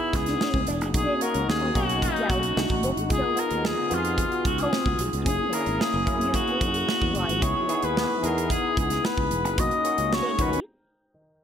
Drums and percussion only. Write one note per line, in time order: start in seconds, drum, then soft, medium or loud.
0.13 kick medium
0.13 snare soft
0.13 closed hi-hat medium
0.26 snare soft
0.26 closed hi-hat medium
0.41 snare loud
0.54 kick medium
0.67 closed hi-hat medium
0.81 closed hi-hat soft
0.94 kick loud
0.94 closed hi-hat medium
1.21 closed hi-hat medium
1.34 closed hi-hat soft
1.50 snare loud
1.75 kick medium
1.75 closed hi-hat medium
1.89 closed hi-hat medium
2.02 kick medium
2.02 closed hi-hat medium
2.16 closed hi-hat soft
2.30 kick medium
2.30 closed hi-hat medium
2.43 closed hi-hat medium
2.57 snare loud
2.69 kick medium
2.69 closed hi-hat soft
2.83 closed hi-hat medium
2.97 closed hi-hat soft
3.10 kick loud
3.10 closed hi-hat medium
3.37 closed hi-hat medium
3.50 closed hi-hat soft
3.65 snare loud
3.91 closed hi-hat medium
4.05 closed hi-hat soft
4.18 kick medium
4.18 closed hi-hat medium
4.32 closed hi-hat soft
4.45 kick medium
4.45 closed hi-hat medium
4.58 closed hi-hat medium
4.73 snare medium
4.86 kick medium
4.99 closed hi-hat medium
5.13 closed hi-hat soft
5.26 kick loud
5.26 closed hi-hat medium
5.53 closed hi-hat medium
5.66 closed hi-hat soft
5.81 snare loud
6.07 kick loud
6.07 closed hi-hat medium
6.21 closed hi-hat medium
6.34 kick medium
6.34 closed hi-hat medium
6.47 closed hi-hat soft
6.61 kick medium
6.61 closed hi-hat medium
6.74 closed hi-hat medium
6.89 snare loud
7.02 kick medium
7.15 closed hi-hat medium
7.29 closed hi-hat soft
7.42 kick loud
7.42 closed hi-hat loud
7.69 closed hi-hat medium
7.82 closed hi-hat soft
7.97 snare loud
8.24 closed hi-hat medium
8.38 closed hi-hat soft
8.50 kick medium
8.50 closed hi-hat medium
8.77 kick loud
8.77 closed hi-hat medium
8.90 snare soft
8.90 closed hi-hat medium
9.05 snare loud
9.18 kick medium
9.31 closed hi-hat medium
9.45 closed hi-hat soft
9.58 kick loud
9.58 closed hi-hat medium
9.71 closed hi-hat soft
9.85 closed hi-hat medium
9.98 closed hi-hat soft
10.13 snare loud
10.39 kick medium
10.39 closed hi-hat medium
10.53 closed hi-hat soft